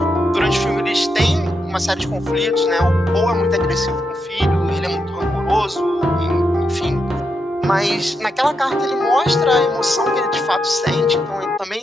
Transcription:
0.00 0.28 F2 medium
0.00 3.66 D4 medium
0.00 0.21 E4 medium
0.00 0.39 G4 medium
0.00 1.49 A4 medium
0.15 0.45 F4 medium
0.39 0.62 C2 medium
0.39 0.53 G4 medium
0.39 frame drum medium
0.45 3.82 F4 medium
0.54 3.67 G4 medium
0.65 frame drum medium
1.19 1.89 F2 medium
1.19 frame drum medium
1.46 frame drum medium
1.99 2.22 C2 medium
1.99 frame drum medium
2.26 2.59 A#4 medium
2.26 frame drum medium
2.53 3.13 A4 medium
2.79 3.49 F2 medium
2.79 5.43 C5 loud
2.79 frame drum medium
3.07 3.38 A#4 medium
3.07 frame drum medium
3.32 3.58 A4 medium
3.58 3.83 C2 medium
3.58 4.93 A4 medium
3.58 frame drum medium
3.88 frame drum medium
4.40 5.10 F2 medium
4.40 4.88 G4 medium
4.40 frame drum medium
4.69 frame drum medium
4.88 5.20 G4 medium
4.93 7.87 A4 medium
5.20 5.45 C2 medium
5.20 6.54 G4 medium
5.20 frame drum medium
5.50 frame drum medium
5.76 6.07 F4 medium
6.01 6.72 F2 medium
6.01 6.33 E4 medium
6.01 frame drum medium
6.27 6.80 F4 medium
6.27 frame drum medium
6.54 8.70 G4 medium
6.81 7.06 C2 medium
6.81 10.17 F4 medium
6.81 frame drum medium
7.10 frame drum medium
7.63 frame drum medium
7.90 frame drum medium
8.44 frame drum medium
8.71 9.06 G4 medium
8.71 frame drum medium
9.00 9.80 G#4 medium
9.26 10.86 A#4 loud
9.26 frame drum medium
9.53 11.58 C5 loud
9.53 frame drum medium
9.81 10.03 G#4 medium
9.97 10.12 G4 medium
10.06 11.42 G#4 medium
10.06 frame drum medium
10.33 frame drum medium
10.86 11.58 A#4 loud
10.86 frame drum medium
11.14 frame drum medium
11.43 11.58 G#4 medium

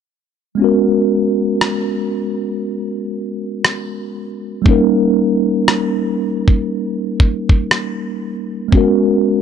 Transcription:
0.55 4.60 G#3 medium
0.55 4.61 B3 medium
0.60 4.62 C#4 medium
0.60 4.63 F#4 medium
0.64 4.64 A#4 medium
1.61 cross-stick loud
3.65 cross-stick loud
4.62 8.67 G3 medium
4.62 8.68 A#3 medium
4.62 kick loud
4.66 8.69 C#4 medium
4.66 8.70 D#4 medium
4.71 8.71 A#4 medium
5.68 cross-stick loud
6.48 kick medium
7.20 kick medium
7.49 kick loud
7.71 cross-stick loud
8.68 9.41 G#3 medium
8.68 9.41 B3 medium
8.72 9.41 C#4 medium
8.72 9.41 F#4 medium
8.72 kick loud
8.77 9.41 A#4 medium

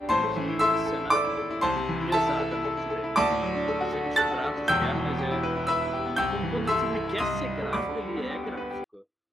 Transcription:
0.00 0.12 B1 medium
0.00 0.12 B2 medium
0.00 0.12 G3 medium
0.00 0.11 B3 medium
0.00 0.12 D4 medium
0.00 0.12 G4 medium
0.00 0.12 B4 medium
0.00 0.11 D5 medium
0.00 0.12 G5 loud
0.00 0.12 B5 loud
0.09 1.59 A1 medium
0.09 1.59 A2 medium
0.09 0.57 C5 medium
0.09 0.57 A5 medium
0.09 0.59 C6 loud
0.23 0.43 A3 medium
0.36 0.56 E3 medium
0.48 0.68 E4 medium
0.59 0.81 A4 medium
0.59 1.08 E5 medium
0.59 1.08 C6 medium
0.59 1.11 E6 loud
0.74 0.94 E4 medium
0.86 1.07 A4 medium
0.99 1.20 E4 medium
1.10 1.32 A4 medium
1.10 1.60 D5 medium
1.10 1.62 D6 loud
1.25 1.45 E4 medium
1.37 1.58 A4 medium
1.50 1.63 E4 medium
1.61 3.14 C2 medium
1.61 2.10 C5 medium
1.61 2.10 A5 medium
1.61 2.13 C6 loud
1.76 1.96 C3 medium
1.89 2.09 E3 medium
2.01 2.21 E4 medium
2.12 2.37 A4 medium
2.12 3.14 E5 medium
2.12 3.15 A5 loud
2.26 2.46 E4 medium
2.39 2.59 A4 medium
2.51 2.72 E4 medium
2.64 2.85 A4 medium
2.77 2.99 E4 medium
2.90 3.12 A4 medium
3.04 3.17 E4 medium
3.16 4.64 D2 loud
3.16 4.13 D5 loud
3.16 4.13 A5 loud
3.16 4.17 D6 loud
3.30 3.50 A2 medium
3.42 3.62 F#3 medium
3.55 3.75 D4 medium
3.68 3.88 A4 medium
3.81 4.00 F#4 medium
3.93 4.13 A4 medium
4.05 4.25 D4 medium
4.16 4.38 A4 medium
4.16 4.64 A5 medium
4.16 4.64 F#6 medium
4.16 4.67 A6 loud
4.31 4.51 F#4 medium
4.44 4.63 A4 medium
4.57 4.69 D4 medium
4.68 6.14 E1 medium
4.68 6.14 E2 medium
4.68 5.64 G5 medium
4.68 5.64 E6 loud
4.68 5.68 G6 loud
4.82 5.01 B2 medium
4.94 5.13 E3 medium
5.06 5.26 B3 medium
5.18 5.38 G4 medium
5.31 5.51 E4 medium
5.43 5.63 B4 medium
5.56 5.76 E4 medium
5.67 5.88 B4 medium
5.67 6.14 E5 medium
5.67 6.14 B5 medium
5.67 6.16 E6 loud
5.81 6.01 E4 medium
5.93 6.13 G4 medium
6.06 6.18 B3 medium
6.16 7.17 C2 medium
6.16 6.64 G5 medium
6.16 6.64 E6 medium
6.16 6.67 G6 loud
6.30 6.50 G2 medium
6.43 6.63 E3 medium
6.56 6.76 A3 medium
6.67 6.89 A4 medium
6.67 7.17 E5 medium
6.67 7.17 C6 medium
6.67 7.20 E6 loud
6.81 7.02 E4 medium
6.95 7.15 A4 medium
7.08 7.20 E4 medium
7.18 7.72 C2 medium
7.18 7.70 D#5 medium
7.18 7.70 C6 medium
7.18 7.73 D#6 medium
7.33 7.55 G2 medium
7.47 7.69 G3 medium
7.62 7.75 A3 medium
7.73 8.80 D2 medium
7.73 8.80 D5 medium
7.73 8.79 B5 medium
7.73 8.83 D6 medium
7.89 8.10 D3 medium
8.02 8.24 G3 medium
8.16 8.38 B3 medium
8.30 8.52 G4 medium
8.44 8.65 B3 medium
8.57 8.79 B4 medium
8.71 8.84 G4 medium

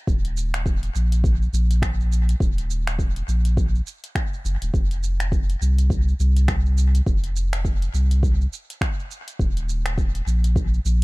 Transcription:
0.07 0.89 D#1 medium
0.07 kick loud
0.07 shaker soft
0.25 closed hi-hat soft
0.25 shaker soft
0.37 shaker medium
0.54 finger snap medium
0.54 closed hi-hat medium
0.54 shaker soft
0.66 kick loud
0.66 shaker soft
0.83 closed hi-hat soft
0.83 shaker soft
0.95 1.48 A#1 medium
0.95 shaker medium
1.12 closed hi-hat medium
1.12 shaker soft
1.24 kick loud
1.24 shaker soft
1.42 shaker soft
1.53 2.35 A#1 medium
1.53 shaker medium
1.71 closed hi-hat soft
1.71 shaker soft
1.82 finger snap medium
1.82 kick loud
1.82 shaker soft
2.00 shaker soft
2.12 shaker medium
2.29 closed hi-hat soft
2.29 shaker soft
2.40 3.22 D#1 medium
2.40 kick loud
2.40 shaker soft
2.58 closed hi-hat soft
2.58 shaker soft
2.71 shaker medium
2.87 finger snap medium
2.87 closed hi-hat soft
2.87 shaker soft
2.99 kick loud
2.99 shaker soft
3.16 closed hi-hat soft
3.16 shaker soft
3.28 3.81 A#1 medium
3.28 shaker medium
3.45 closed hi-hat soft
3.45 shaker soft
3.57 kick loud
3.57 shaker soft
3.75 shaker soft
3.87 shaker medium
4.04 closed hi-hat medium
4.04 shaker soft
4.15 finger snap medium
4.15 kick loud
4.15 shaker soft
4.34 shaker soft
4.45 4.57 F#1 medium
4.45 shaker medium
4.62 4.70 D#1 medium
4.62 closed hi-hat medium
4.62 shaker soft
4.74 5.55 F1 medium
4.74 kick loud
4.74 shaker soft
4.91 closed hi-hat soft
4.91 shaker soft
5.04 shaker medium
5.20 finger snap medium
5.20 closed hi-hat medium
5.20 shaker soft
5.32 kick loud
5.32 shaker soft
5.50 closed hi-hat soft
5.50 shaker soft
5.61 6.14 C2 medium
5.61 shaker medium
5.78 closed hi-hat medium
5.78 shaker soft
5.90 kick medium
5.90 shaker soft
6.08 shaker soft
6.20 7.01 C2 medium
6.20 shaker medium
6.37 closed hi-hat soft
6.37 shaker soft
6.48 finger snap medium
6.48 kick loud
6.48 shaker soft
6.66 shaker soft
6.78 shaker medium
6.95 closed hi-hat soft
6.95 shaker soft
7.07 7.88 F1 loud
7.07 kick loud
7.07 shaker soft
7.24 closed hi-hat soft
7.24 shaker soft
7.36 shaker medium
7.53 finger snap medium
7.53 closed hi-hat medium
7.53 shaker soft
7.65 kick medium
7.65 shaker soft
7.82 closed hi-hat soft
7.82 shaker soft
7.94 8.46 C2 medium
7.94 shaker medium
8.11 closed hi-hat soft
8.11 shaker soft
8.23 kick medium
8.23 shaker soft
8.41 shaker soft
8.53 shaker medium
8.70 closed hi-hat soft
8.70 shaker soft
8.81 finger snap medium
8.81 kick loud
8.81 shaker soft
9.00 shaker soft
9.11 shaker medium
9.28 closed hi-hat medium
9.28 shaker soft
9.39 10.21 D#1 medium
9.39 kick medium
9.39 shaker soft
9.57 closed hi-hat soft
9.57 shaker soft
9.69 shaker medium
9.86 finger snap medium
9.86 closed hi-hat medium
9.86 shaker soft
9.98 kick loud
9.98 shaker soft
10.15 closed hi-hat soft
10.15 shaker soft
10.27 10.79 A#1 medium
10.27 shaker medium
10.44 closed hi-hat medium
10.44 shaker soft
10.56 kick loud
10.56 shaker soft
10.74 shaker soft
10.85 11.04 A#1 medium
10.85 shaker medium

